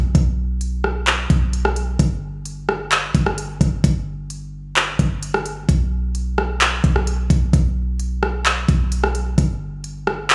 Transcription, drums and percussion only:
0.15 kick, closed hi-hat
0.61 closed hi-hat
0.84 cross-stick
1.07 clap, closed hi-hat
1.30 kick, closed hi-hat
1.53 closed hi-hat
1.65 cross-stick
1.76 closed hi-hat
1.99 kick, closed hi-hat
2.45 closed hi-hat
2.69 cross-stick
2.92 clap, closed hi-hat
3.15 kick, closed hi-hat
3.26 cross-stick
3.38 closed hi-hat
3.61 kick, closed hi-hat
3.84 kick, closed hi-hat
4.30 closed hi-hat
4.76 clap, closed hi-hat
4.99 kick, closed hi-hat
5.23 closed hi-hat
5.34 cross-stick
5.46 closed hi-hat
5.69 kick, closed hi-hat
6.15 closed hi-hat
6.38 cross-stick
6.61 clap, closed hi-hat
6.84 kick, closed hi-hat
6.96 cross-stick
7.07 closed hi-hat
7.30 kick, closed hi-hat
7.53 kick, closed hi-hat
8.00 closed hi-hat
8.23 cross-stick
8.46 clap, closed hi-hat
8.69 kick, closed hi-hat
8.92 closed hi-hat
9.04 cross-stick
9.15 closed hi-hat
9.38 kick, closed hi-hat
9.84 closed hi-hat
10.07 cross-stick
10.30 clap, closed hi-hat

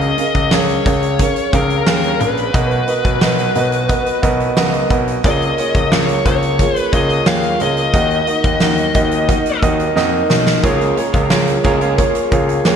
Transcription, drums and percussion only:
0.01 closed hi-hat
0.18 closed hi-hat
0.35 kick, closed hi-hat
0.51 snare
0.69 closed hi-hat
0.85 kick, closed hi-hat
1.02 closed hi-hat
1.19 kick, closed hi-hat
1.36 closed hi-hat
1.53 kick, closed hi-hat
1.70 closed hi-hat
1.87 snare
2.04 closed hi-hat
2.20 closed hi-hat
2.37 closed hi-hat
2.54 kick, closed hi-hat
2.71 closed hi-hat
2.88 closed hi-hat
3.05 kick, closed hi-hat
3.21 snare
3.39 closed hi-hat
3.55 closed hi-hat
3.72 closed hi-hat
3.89 kick, closed hi-hat
4.06 closed hi-hat
4.23 kick, closed hi-hat
4.40 closed hi-hat
4.57 snare
4.74 closed hi-hat
4.90 kick, closed hi-hat
5.08 closed hi-hat
5.24 kick, closed hi-hat
5.42 closed hi-hat
5.58 closed hi-hat
5.75 kick, closed hi-hat
5.92 snare
6.09 closed hi-hat
6.25 kick, closed hi-hat
6.42 closed hi-hat
6.59 kick, closed hi-hat
6.76 closed hi-hat
6.93 kick, closed hi-hat
7.10 closed hi-hat
7.26 snare
7.43 closed hi-hat
7.60 closed hi-hat
7.77 closed hi-hat
7.93 kick, closed hi-hat
8.10 closed hi-hat
8.27 closed hi-hat
8.44 kick, closed hi-hat
8.60 snare
8.78 closed hi-hat
8.94 kick, closed hi-hat
9.11 closed hi-hat
9.28 kick, closed hi-hat
9.46 closed hi-hat
9.62 kick, closed hi-hat
9.79 closed hi-hat
9.96 snare
10.30 snare
10.47 snare
10.64 kick, closed hi-hat
10.81 closed hi-hat
10.97 closed hi-hat
11.14 kick, closed hi-hat
11.30 snare
11.47 closed hi-hat
11.64 kick, closed hi-hat
11.81 closed hi-hat
11.98 kick, closed hi-hat
12.15 closed hi-hat
12.32 kick, closed hi-hat
12.49 closed hi-hat
12.65 snare

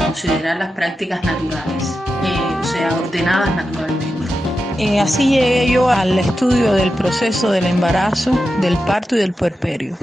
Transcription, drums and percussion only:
0.00 snare
0.27 kick, snare, shekere
1.24 kick, crash, shekere
1.38 shekere
1.51 ride bell, shekere
1.67 snare, shekere
1.79 ride bell, shekere
1.93 shekere
2.06 kick, open hi-hat, shekere
2.22 snare, shekere
2.35 kick, ride bell, shekere
2.50 shekere
2.62 snare, ride bell, shekere
2.78 shekere
2.90 ride bell, shekere
3.05 shekere
3.17 ride bell, shekere
3.33 ride bell, shekere
3.45 kick, ride bell, shekere
3.60 shekere
3.73 snare, ride bell, shekere
3.88 snare, ride bell, shekere
4.00 ride bell, shekere
4.16 shekere
4.29 kick, open hi-hat, shekere
4.45 snare, ride bell, shekere
4.57 kick, ride bell, shekere
4.73 shekere
4.85 snare, ride bell, shekere
5.00 ride bell, shekere
5.13 ride bell, shekere
5.27 shekere
5.40 snare, ride bell, shekere
5.54 shekere
5.67 kick, ride bell, shekere
5.82 shekere
5.94 snare, ride bell, shekere
6.10 snare, shekere
6.22 snare, ride bell, shekere
6.38 shekere
6.50 kick, open hi-hat, shekere
6.65 snare, shekere
6.78 kick, ride bell, shekere
6.93 shekere
7.05 snare, ride bell, shekere
7.20 snare, shekere
7.33 ride bell, shekere
7.48 shekere
7.61 ride bell, shekere
7.76 snare, ride bell, shekere
7.88 kick, ride bell, shekere
8.04 shekere
8.17 snare, ride bell, shekere
8.32 kick, snare, ride bell, shekere
8.46 ride bell, shekere
8.61 shekere
8.73 kick, ride bell, shekere
8.88 snare, ride bell, shekere

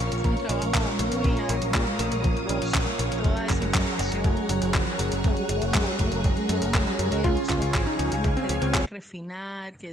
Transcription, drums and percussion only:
0.12 closed hi-hat
0.24 kick, closed hi-hat
0.37 closed hi-hat
0.49 closed hi-hat
0.62 closed hi-hat
0.74 kick, clap, closed hi-hat
0.87 closed hi-hat
0.99 closed hi-hat
1.12 closed hi-hat
1.24 kick, closed hi-hat
1.37 closed hi-hat
1.49 closed hi-hat
1.62 closed hi-hat
1.74 kick, clap, closed hi-hat
1.87 closed hi-hat
1.99 closed hi-hat
2.12 closed hi-hat
2.24 kick, closed hi-hat
2.37 closed hi-hat
2.49 closed hi-hat
2.62 closed hi-hat
2.74 kick, clap, closed hi-hat
2.87 closed hi-hat
2.99 closed hi-hat
3.12 closed hi-hat
3.24 kick, closed hi-hat
3.37 closed hi-hat
3.49 kick, clap, closed hi-hat
3.62 closed hi-hat
3.74 kick, clap, closed hi-hat
3.87 closed hi-hat
3.99 closed hi-hat
4.12 closed hi-hat
4.24 kick, closed hi-hat
4.37 closed hi-hat
4.49 closed hi-hat
4.62 closed hi-hat
4.74 kick, clap, closed hi-hat
4.87 closed hi-hat
4.99 closed hi-hat
5.12 closed hi-hat
5.24 kick, closed hi-hat
5.37 closed hi-hat
5.49 closed hi-hat
5.62 closed hi-hat
5.74 kick, clap, closed hi-hat
5.87 closed hi-hat
5.99 kick, closed hi-hat
6.12 closed hi-hat
6.24 kick, closed hi-hat
6.37 closed hi-hat
6.49 closed hi-hat
6.62 closed hi-hat
6.74 kick, clap, closed hi-hat
6.87 closed hi-hat
6.99 closed hi-hat
7.12 closed hi-hat
7.24 kick, closed hi-hat
7.37 closed hi-hat
7.49 kick, clap, closed hi-hat
7.62 closed hi-hat
7.74 kick, clap, closed hi-hat
7.87 closed hi-hat
7.99 closed hi-hat
8.12 closed hi-hat
8.24 kick, closed hi-hat
8.37 closed hi-hat
8.49 closed hi-hat
8.62 closed hi-hat
8.74 kick, clap, closed hi-hat

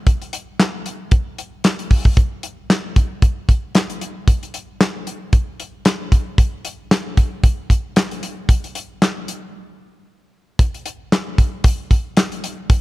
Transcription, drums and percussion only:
0.07 kick, closed hi-hat
0.22 closed hi-hat
0.33 closed hi-hat
0.60 snare, clap, closed hi-hat
0.86 closed hi-hat
1.11 kick, closed hi-hat
1.38 closed hi-hat
1.64 snare, clap, closed hi-hat
1.79 closed hi-hat
1.91 kick, open hi-hat
2.05 kick
2.17 kick, closed hi-hat
2.43 closed hi-hat
2.70 snare, clap, closed hi-hat
2.96 kick, closed hi-hat
3.22 kick, closed hi-hat
3.49 kick, closed hi-hat
3.75 snare, clap, closed hi-hat
3.90 closed hi-hat
4.01 closed hi-hat
4.28 kick, closed hi-hat
4.43 closed hi-hat
4.54 closed hi-hat
4.81 snare, clap, closed hi-hat
5.07 closed hi-hat
5.33 kick, closed hi-hat
5.60 closed hi-hat
5.85 snare, clap, closed hi-hat
6.12 kick, closed hi-hat
6.38 kick, closed hi-hat
6.65 closed hi-hat
6.91 snare, clap, closed hi-hat
7.17 kick, closed hi-hat
7.44 kick, closed hi-hat
7.70 kick, closed hi-hat
7.96 snare, clap, closed hi-hat
8.11 closed hi-hat
8.23 closed hi-hat
8.49 kick, closed hi-hat
8.64 closed hi-hat
8.75 closed hi-hat
9.02 snare, clap, closed hi-hat
9.28 closed hi-hat
10.59 kick, closed hi-hat
10.74 closed hi-hat
10.86 closed hi-hat
11.12 snare, clap, closed hi-hat
11.38 kick, closed hi-hat
11.64 kick, closed hi-hat
11.91 kick, closed hi-hat
12.17 snare, clap, closed hi-hat
12.32 closed hi-hat
12.44 closed hi-hat
12.70 kick, closed hi-hat

